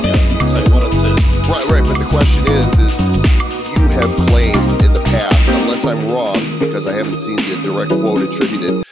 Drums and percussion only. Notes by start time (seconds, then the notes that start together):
0.04 closed hi-hat, shaker
0.14 kick, snare, closed hi-hat, shaker
0.30 closed hi-hat, shaker
0.40 closed hi-hat, open hi-hat, high woodblock
0.55 closed hi-hat, shaker
0.66 kick, closed hi-hat, shaker
0.81 closed hi-hat, shaker
0.91 closed hi-hat, open hi-hat
1.07 closed hi-hat, shaker
1.17 kick, snare, closed hi-hat, shaker
1.33 closed hi-hat, shaker
1.44 closed hi-hat, open hi-hat
1.59 snare, closed hi-hat, shaker
1.69 kick, closed hi-hat, shaker
1.85 snare, closed hi-hat, shaker
1.95 closed hi-hat, open hi-hat, high woodblock
2.11 snare, closed hi-hat, shaker
2.21 kick, snare, closed hi-hat, shaker
2.37 closed hi-hat, shaker
2.47 closed hi-hat, open hi-hat, high woodblock
2.63 closed hi-hat, shaker
2.73 kick, closed hi-hat, shaker
2.88 snare, closed hi-hat, shaker
2.99 closed hi-hat, open hi-hat
3.14 closed hi-hat, shaker
3.24 kick, snare, closed hi-hat, shaker
3.40 closed hi-hat, high woodblock, shaker
3.50 closed hi-hat, open hi-hat
3.66 closed hi-hat, shaker
3.76 kick, closed hi-hat, shaker
3.92 closed hi-hat, shaker
4.02 snare, closed hi-hat, open hi-hat, high woodblock
4.18 closed hi-hat, shaker
4.28 kick, snare, closed hi-hat, shaker
4.43 closed hi-hat, shaker
4.53 snare, closed hi-hat, open hi-hat, high woodblock
4.69 closed hi-hat, shaker
4.79 kick, closed hi-hat, shaker
4.95 closed hi-hat, shaker
5.05 snare, closed hi-hat, open hi-hat
5.21 closed hi-hat, shaker
5.31 kick, snare, closed hi-hat, shaker
5.46 closed hi-hat, shaker
5.57 closed hi-hat, open hi-hat
5.73 snare, closed hi-hat, shaker
5.83 closed hi-hat
5.99 snare
6.09 closed hi-hat
6.24 snare
6.34 snare, closed hi-hat
6.50 closed hi-hat
6.60 snare, closed hi-hat
6.86 closed hi-hat
7.03 snare
7.13 closed hi-hat
7.38 snare
7.54 closed hi-hat
7.64 closed hi-hat
7.90 closed hi-hat
8.06 closed hi-hat
8.16 snare, closed hi-hat
8.41 snare, closed hi-hat
8.68 closed hi-hat